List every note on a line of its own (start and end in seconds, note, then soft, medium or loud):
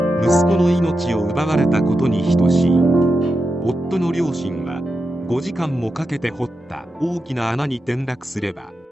0.00 0.27 F2 soft
0.00 0.22 D3 soft
0.00 0.22 F3 soft
0.00 0.23 A3 soft
0.00 0.29 C5 medium
0.00 0.27 D5 medium
0.25 1.48 F2 soft
0.25 2.45 F4 soft
0.25 2.92 D5 soft
0.30 2.93 F5 soft
0.30 2.95 A5 soft
1.52 2.92 D3 soft
1.52 2.92 F3 soft
1.52 2.52 A3 soft
2.27 7.00 F2 soft
2.40 7.13 C3 soft
2.54 7.27 A3 soft
2.68 7.41 C4 soft
2.82 7.55 D4 soft
2.94 7.67 F4 soft